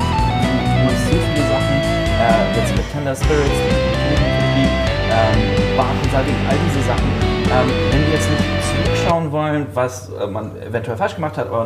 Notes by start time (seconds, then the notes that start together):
Already playing: E1 E2 B2 E3 B3 E4 G4 E5 B5
0.13 A5
0.18 A#1, kick, closed hi-hat
0.30 F#5
0.39 B2 B3 D4 F#4 D5, closed hi-hat
0.43 B1 F#3 B3 E5, snare
0.61 F#5
0.65 B1, closed hi-hat
0.76 E5
0.89 G#1 D5, closed hi-hat
1.07 A2 A3 C#4 E4 B4
1.12 A1 E3 A3 C#5, kick, closed hi-hat
1.24 E5
1.36 A1 E5, closed hi-hat
1.60 A1, closed hi-hat
1.83 A1, closed hi-hat
2.05 F#1 A2 E3 A3, kick, snare, closed hi-hat
2.27 G1 G2 D3 G3 B3 D4 G4 D5, snare, closed hi-hat
2.54 B1, closed hi-hat
2.77 kick, crash
3.21 C2 C3 G3 C4 E4 G4 C5, kick, crash
3.45 C2 C4 E4 G4 C5, kick, ride
3.50 B4
3.69 C2 C4 E4 G4 C5, kick, snare, ride
3.83 snare
3.94 C2 D5, ride
4.07 snare
4.16 C2 C3 G3 C4 E4 G4 C5 E5, kick, ride
4.40 C2 C4 E4 G4 C5, ride
4.63 C2 C4 E4 G4 C5, snare, ride
4.86 G1 G2 D3 G3 B3 D4 G4 D5, kick, ride
5.09 G1 G2 D3 G3 B3 D4 G4, ride
5.32 G1 G3 B3 D4 G4, kick, ride
5.37 B4
5.55 G1 G3 B3 D4 G4, kick, snare, ride
5.70 snare
5.82 ride
5.94 snare
6.02 G1 G2 D3 G3 B3 D4 G4, kick, ride
6.25 G1 G3 B3 D4 G4, ride
6.50 G1 G3 B3 D4 G4, snare, ride
6.74 G1 G3 B3 D4 G4, ride
6.97 F#1 D2 A2 D3 A3 F#4, kick, ride
7.21 F#1 D3 A3 F#4, kick, ride
7.44 F#1 A2 D3 A3 A4, kick, snare, ride
7.48 F#4
7.68 F#1 B4, ride
7.82 snare
7.92 F#1 D2 A2 D3 A3 F#4 D5, kick, ride
8.15 F#1 D3 A3 F#4, ride
8.39 F#1 A2 D3 A3 F#4, snare, ride
8.62 F#1 D3 A3 F#4, ride
8.85 A1 A2 E3 A3 C#4 E4 A4 B4, kick, ride
9.07 E4 A4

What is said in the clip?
du, du machst so viele Sachen, äh, jetzt mit Tender Spirits, dem Spirituosenvertrieb, ähm, Bar Consulting, all diese Sachen. Ähm, wenn wir jetzt nicht zurückschauen wollen, was äh, man eventuell falsch gemacht hat, aber